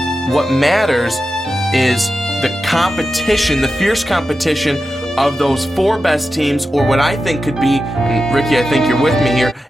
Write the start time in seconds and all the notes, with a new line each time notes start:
Already playing: F2 C3 F4 A5
0.29 C5 D#5
0.69 C5 D5
0.81 C5
0.89 A#4
0.98 C5
1.07 D#5 A5
1.46 G2 G5
1.87 A#3 F5
2.28 D4 D5
2.64 F5
2.72 D#2 D#5
3.16 A#3
3.61 G4 C5
4.08 F2 D5
4.55 A#3
5.01 F4 A#4
5.47 F2
5.93 A3
6.37 F4 C5
6.77 A#1 D4 D5
7.19 F3
7.56 D4 G4 G5
7.95 A#1 D#4 F4 F5
8.35 D#3
8.72 A3 C4 D#4 D#5
9.09 A#1 D4 G4 D5